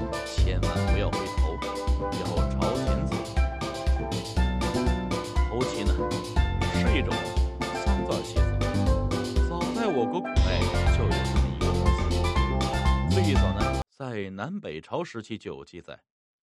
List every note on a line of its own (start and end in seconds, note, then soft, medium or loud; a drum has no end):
0.00 0.38 E4 medium
0.00 0.38 A4 medium
0.00 0.39 C5 medium
0.00 0.11 E5 medium
0.00 0.11 A5 medium
0.00 high conga medium
0.12 0.59 B4 medium
0.12 0.59 D5 medium
0.12 closed hi-hat medium
0.26 closed hi-hat medium
0.38 0.67 G1 loud
0.38 kick loud
0.38 closed hi-hat medium
0.63 0.70 D4 medium
0.63 0.71 G4 medium
0.63 0.75 B4 medium
0.63 0.71 B4 medium
0.63 0.75 D5 medium
0.63 cross-stick medium
0.63 closed hi-hat medium
0.63 low conga medium
0.75 0.85 G2 medium
0.75 0.98 D4 medium
0.75 0.98 G4 medium
0.75 0.99 B4 medium
0.75 0.86 D5 medium
0.75 0.87 F5 medium
0.75 closed hi-hat medium
0.75 high conga medium
0.87 1.07 G1 medium
0.87 1.11 D5 medium
0.87 1.11 G5 medium
0.87 kick medium
0.87 closed hi-hat medium
0.87 low conga medium
1.12 1.42 D4 medium
1.12 1.43 G4 medium
1.12 1.44 B4 medium
1.12 1.20 G5 medium
1.12 1.20 B5 medium
1.12 cross-stick medium
1.12 closed hi-hat medium
1.12 low conga medium
1.21 1.26 B5 medium
1.26 1.33 B5 medium
1.26 closed hi-hat medium
1.34 1.41 B5 medium
1.34 kick loud
1.34 closed hi-hat medium
1.42 1.50 B5 medium
1.51 1.57 B5 medium
1.58 1.70 D4 medium
1.58 1.64 B5 medium
1.62 1.70 G4 medium
1.62 1.71 B4 medium
1.62 1.72 B5 medium
1.62 cross-stick medium
1.62 closed hi-hat medium
1.74 1.90 D4 medium
1.74 1.90 G4 medium
1.74 1.91 B4 medium
1.74 1.80 B5 medium
1.74 closed hi-hat medium
1.87 kick medium
1.87 closed hi-hat medium
1.87 high conga medium
2.00 2.37 D4 medium
2.00 2.37 G4 medium
2.00 2.38 B4 medium
2.00 high conga medium
2.12 closed hi-hat medium
2.12 low conga medium
2.25 closed hi-hat medium
2.25 low conga medium
2.36 2.66 C2 loud
2.36 2.60 C5 medium
2.36 2.60 E5 medium
2.36 kick medium
2.36 closed hi-hat medium
2.61 2.70 E4 medium
2.61 2.70 G4 medium
2.61 2.74 C5 medium
2.61 2.70 C5 medium
2.61 2.76 E5 medium
2.61 cross-stick medium
2.61 closed hi-hat medium
2.61 low conga medium
2.74 2.84 C3 medium
2.74 2.97 E4 medium
2.74 2.97 G4 medium
2.74 2.98 A4 medium
2.74 2.86 B4 medium
2.74 2.86 D5 medium
2.74 closed hi-hat medium
2.87 3.06 C2 medium
2.87 3.33 C5 medium
2.87 3.36 E5 medium
2.87 kick medium
2.87 closed hi-hat medium
3.10 3.41 E4 medium
3.10 3.42 G4 medium
3.10 3.42 C5 medium
3.10 cross-stick medium
3.10 closed hi-hat medium
3.10 high conga medium
3.10 low conga medium
3.25 closed hi-hat medium
3.36 3.44 E5 medium
3.36 3.43 G5 medium
3.36 kick loud
3.36 closed hi-hat medium
3.44 3.51 G5 medium
3.52 3.57 G5 medium
3.59 3.69 E4 medium
3.59 3.70 G4 medium
3.59 3.65 G5 medium
3.59 cross-stick medium
3.59 closed hi-hat medium
3.59 high conga medium
3.63 3.70 C5 medium
3.63 3.73 G5 medium
3.74 3.89 E4 medium
3.74 3.90 G4 medium
3.74 3.90 C5 medium
3.74 3.80 G5 medium
3.74 closed hi-hat medium
3.81 3.88 G5 medium
3.86 3.95 G5 medium
3.86 kick medium
3.86 closed hi-hat medium
3.96 4.37 E4 medium
3.96 4.37 G4 medium
3.96 4.04 G5 medium
3.96 high conga medium
4.01 4.37 A4 medium
4.12 closed hi-hat medium
4.12 low conga medium
4.25 closed hi-hat medium
4.36 4.66 B1 loud
4.36 4.60 F5 medium
4.36 4.61 A5 medium
4.36 kick loud
4.36 closed hi-hat medium
4.61 4.69 D4 medium
4.61 4.70 F4 medium
4.61 4.70 B4 medium
4.61 4.74 F5 medium
4.61 4.74 A5 medium
4.61 cross-stick medium
4.61 closed hi-hat medium
4.61 low conga medium
4.74 4.84 B2 medium
4.74 4.96 D4 medium
4.74 4.97 F4 medium
4.74 4.97 B4 medium
4.74 4.81 E5 medium
4.74 4.81 G5 medium
4.74 closed hi-hat medium
4.74 high conga medium
4.86 5.06 B1 medium
4.86 5.33 F5 medium
4.86 5.38 A5 medium
4.86 kick medium
4.86 closed hi-hat medium
5.11 5.41 D4 medium
5.11 5.42 F4 medium
5.11 5.42 B4 medium
5.11 cross-stick medium
5.11 closed hi-hat medium
5.11 high conga medium
5.11 low conga medium
5.24 closed hi-hat medium
5.36 6.08 F5 medium
5.36 6.07 B5 medium
5.36 kick medium
5.36 closed hi-hat medium
5.61 5.69 D4 medium
5.61 5.69 F4 medium
5.61 5.70 B4 medium
5.61 cross-stick medium
5.61 closed hi-hat medium
5.61 high conga medium
5.73 5.88 D4 medium
5.73 5.89 F4 medium
5.73 5.90 A4 medium
5.73 closed hi-hat medium
5.86 kick medium
5.86 closed hi-hat medium
5.98 6.36 D4 medium
5.98 6.36 F4 medium
5.98 6.37 B4 medium
5.98 high conga medium
6.11 closed hi-hat medium
6.11 low conga medium
6.24 closed hi-hat medium
6.36 6.66 F1 loud
6.36 6.60 F5 medium
6.36 6.60 A5 loud
6.36 kick loud
6.36 closed hi-hat medium
6.60 6.69 C4 medium
6.60 6.69 F4 medium
6.60 6.70 A4 medium
6.60 6.73 F5 medium
6.60 6.75 A5 loud
6.60 cross-stick medium
6.60 closed hi-hat medium
6.60 low conga medium
6.73 6.84 F2 medium
6.73 6.96 C4 medium
6.73 6.97 F4 medium
6.73 6.97 A4 medium
6.73 6.85 D5 medium
6.73 6.87 F5 medium
6.73 closed hi-hat medium
6.73 high conga medium
6.86 7.06 F1 medium
6.86 7.10 C5 medium
6.86 7.12 G5 medium
6.86 kick medium
6.86 closed hi-hat medium
7.10 7.41 C4 medium
7.10 7.41 F4 medium
7.10 7.42 A4 medium
7.10 7.58 F5 medium
7.10 7.58 A5 loud
7.10 cross-stick medium
7.10 closed hi-hat medium
7.10 high conga medium
7.10 low conga medium
7.25 closed hi-hat medium
7.37 kick loud
7.37 closed hi-hat medium
7.60 7.68 C4 medium
7.60 7.69 F4 medium
7.60 7.69 A4 medium
7.60 7.73 F5 medium
7.60 7.74 A5 loud
7.60 cross-stick medium
7.60 closed hi-hat medium
7.60 high conga medium
7.73 7.89 C4 medium
7.73 7.89 F4 medium
7.73 7.89 A4 medium
7.73 7.86 E5 medium
7.73 7.86 G5 medium
7.73 closed hi-hat medium
7.87 8.34 F5 medium
7.87 8.38 A5 medium
7.87 kick medium
7.87 closed hi-hat medium
7.98 8.36 C4 medium
7.98 8.36 F4 medium
7.98 8.37 A4 medium
7.98 high conga medium
8.11 closed hi-hat medium
8.11 low conga medium
8.24 closed hi-hat medium
8.36 8.66 G1 loud
8.36 8.60 B4 medium
8.36 8.60 D5 medium
8.36 kick loud
8.36 closed hi-hat medium
8.60 8.68 B3 medium
8.60 8.69 D4 medium
8.60 8.69 G4 medium
8.60 8.85 B4 medium
8.60 8.87 D5 medium
8.60 cross-stick medium
8.60 closed hi-hat medium
8.60 low conga medium
8.74 8.84 G2 medium
8.74 8.96 B3 medium
8.74 8.97 D4 medium
8.74 8.97 G4 medium
8.74 closed hi-hat medium
8.74 high conga medium
8.86 9.06 G1 medium
8.86 9.10 A4 medium
8.86 9.10 C5 medium
8.86 kick medium
8.86 closed hi-hat medium
8.86 low conga medium
9.11 9.41 B3 medium
9.11 9.42 D4 medium
9.11 9.42 F4 medium
9.11 9.35 G4 medium
9.11 9.35 B4 medium
9.11 cross-stick medium
9.11 closed hi-hat medium
9.11 high conga medium
9.11 low conga medium
9.24 closed hi-hat medium
9.36 10.08 G4 soft
9.36 10.07 B4 medium
9.36 kick loud
9.36 closed hi-hat medium
9.60 9.69 B3 medium
9.60 9.69 D4 medium
9.60 9.70 A4 medium
9.60 cross-stick medium
9.60 closed hi-hat medium
9.60 high conga medium
9.73 9.89 B3 medium
9.73 9.89 D4 medium
9.73 9.89 G4 medium
9.73 closed hi-hat medium
9.87 10.22 D5 medium
9.87 10.24 G5 medium
9.98 10.36 B3 medium
9.98 10.36 D4 medium
9.98 10.37 G4 medium
10.24 10.71 E5 medium
10.24 10.76 G5 medium
10.36 10.65 F1 loud
10.36 kick loud
10.36 crash loud
10.48 10.56 C4 medium
10.48 10.56 F4 medium
10.48 10.57 A4 medium
10.60 10.91 C4 medium
10.60 10.91 F4 medium
10.60 10.92 A4 medium
10.60 cross-stick loud
10.60 closed hi-hat medium
10.74 11.11 F1 medium
10.74 10.85 D5 medium
10.74 10.85 F5 medium
10.74 closed hi-hat medium
10.86 11.10 E5 medium
10.86 11.12 G5 loud
10.86 kick medium
10.86 closed hi-hat medium
11.10 11.49 C2 medium
11.10 11.41 C4 medium
11.10 11.41 F4 medium
11.10 11.42 C5 medium
11.10 11.82 F5 medium
11.10 11.84 A5 loud
11.10 closed hi-hat medium
11.24 closed hi-hat medium
11.36 kick loud
11.36 cross-stick medium
11.36 closed hi-hat medium
11.60 11.90 F1 loud
11.60 11.68 C4 medium
11.60 11.69 F4 medium
11.60 11.69 A4 medium
11.60 cross-stick medium
11.60 closed hi-hat medium
11.73 11.96 C4 medium
11.73 11.96 F4 medium
11.73 11.97 A4 medium
11.73 closed hi-hat medium
11.85 12.21 A5 medium
11.85 12.25 C6 medium
11.85 kick medium
11.85 closed hi-hat medium
11.98 12.27 E1 medium
11.98 cross-stick medium
12.10 12.33 C4 medium
12.10 12.34 F4 medium
12.10 12.34 A4 medium
12.10 closed hi-hat medium
12.24 12.30 B5 medium
12.24 12.29 D6 loud
12.24 closed hi-hat medium
12.36 12.65 C2 loud
12.36 12.71 A5 medium
12.36 12.75 C6 loud
12.36 kick loud
12.36 closed hi-hat medium
12.49 12.56 C4 medium
12.49 12.57 E4 medium
12.49 12.57 G4 medium
12.61 12.91 C4 medium
12.61 12.92 E4 medium
12.61 12.92 G4 medium
12.61 cross-stick medium
12.61 closed hi-hat medium
12.73 13.11 C2 medium
12.73 12.79 F5 medium
12.73 12.78 A5 loud
12.73 closed hi-hat medium
12.85 13.32 A5 medium
12.85 13.37 C6 loud
12.85 kick medium
12.85 closed hi-hat medium
13.10 13.49 G2 loud
13.10 13.41 C4 medium
13.10 13.41 E4 medium
13.10 13.42 G4 medium
13.10 closed hi-hat medium
13.24 closed hi-hat medium
13.35 13.59 E5 medium
13.35 13.61 A5 loud
13.35 kick loud
13.35 cross-stick medium
13.35 closed hi-hat medium
13.59 13.82 C2 loud
13.59 13.68 C4 medium
13.59 13.68 E4 medium
13.59 13.69 G4 medium
13.59 13.82 E5 medium
13.59 13.82 G5 loud
13.59 cross-stick medium
13.59 closed hi-hat medium
13.72 13.82 C4 medium
13.72 13.82 E4 medium
13.72 13.82 G4 medium
13.72 closed hi-hat medium